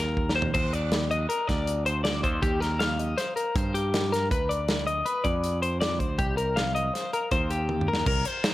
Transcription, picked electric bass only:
Already playing: D#2
0.55 D#2
1.49 D2
2.23 D#2
2.43 D#2
3.55 G2
4.31 D2
5.25 F2
6.00 D2
6.19 C2
7.32 D#2
8.06 C2

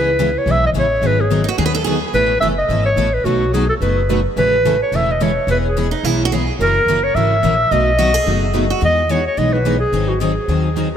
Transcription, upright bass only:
Already playing: C#2
0.46 B1
0.73 A1
1.02 G#1
1.58 D#2
2.13 A1
2.41 F#1
2.69 G#1
2.96 A1
3.24 B1
3.81 F#1
4.36 A1
4.92 E1
5.47 E1
6.03 B1
6.59 F#1
6.86 F#1
7.15 G#1
7.43 A#1
7.71 B1
8.26 F#1
8.82 E2
9.38 B1
9.92 G#1
10.48 D#2

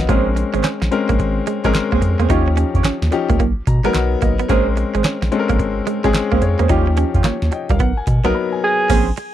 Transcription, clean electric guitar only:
0.09 A#3
0.36 muted clean electric guitar stroke
0.54 G#3
0.64 C#4
0.82 muted clean electric guitar stroke
1.09 A#3
1.20 muted clean electric guitar stroke
1.47 G#3
1.65 G#3
1.92 A#3
2.02 muted clean electric guitar stroke
2.20 A#3
2.30 D#4
2.48 muted clean electric guitar stroke
2.57 C#4
2.85 C#4
3.12 muted clean electric guitar stroke
3.30 A#3
3.40 A#3
3.67 muted clean electric guitar stroke
3.85 G#3
3.95 muted clean electric guitar stroke
4.22 A#3
4.40 B3
4.50 A#3
4.77 muted clean electric guitar stroke
4.95 G#3
5.05 C#4
5.22 muted clean electric guitar stroke
5.50 A#3
5.59 muted clean electric guitar stroke
5.87 G#3
6.04 G#3
6.32 A#3
6.42 muted clean electric guitar stroke
6.59 A#3
6.70 D#4
6.87 muted clean electric guitar stroke
6.98 C#4
7.25 A#3
7.53 muted clean electric guitar stroke
7.71 G3
7.80 B3
8.08 muted clean electric guitar stroke
8.25 B3
8.90 A#3
9.18 muted clean electric guitar stroke

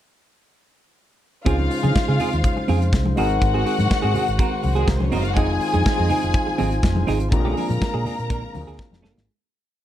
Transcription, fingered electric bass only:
1.47 C#2
1.84 C#3
2.09 C#3
2.33 D#2
2.69 F2
2.93 C2
3.18 G#1
3.42 G#1
3.80 G#2
3.91 muted fingered electric bass stroke
4.04 G#2
4.28 G#1
4.64 C2
4.88 C2
5.13 F#1
5.37 F1
5.75 F2
5.86 muted fingered electric bass stroke
5.99 F2
6.24 F1
6.60 G#1
6.84 F1
7.08 G#1
7.32 A#1
7.70 A#2
7.82 muted fingered electric bass stroke
7.95 A#2
8.19 A#2
8.30 A#1
8.55 D2
8.68 D2
8.92 F1
9.04 F#1
9.17 G#1

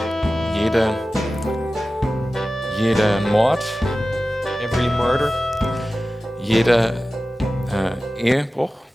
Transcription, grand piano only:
Already playing: G4 B4 C5
0.24 G4 B4 D5
0.55 G4 B4 D5
0.84 G4 B4 C5
1.14 G4 B4 C5
1.44 G4 B4 C5
1.73 G4 B4 D5
2.04 G4 B4 C5
2.34 G4 B4 C5
2.63 G4 B4 C5
2.95 G4 B4 C5
3.24 G4 B4 C5
3.53 G4 B4 C5
3.83 G4 B4 C5
4.12 G4 B4 C5
4.44 G4 B4 C5
4.73 G4 B4 C5
5.02 G4 B4 C5
5.32 G4 B4 C5
5.63 G4 B4 C5
5.92 G4 B4 C5
6.24 G4 B4 C5
6.52 G4 B4 C5
6.82 G4 B4 D5
7.13 G4 B4 C5
7.42 G4 B4 C5
7.71 G4 B4 C5
8.01 G4 B4 C5

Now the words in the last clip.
jede, jeder Mord, every murder, jeder äh, Ehebruch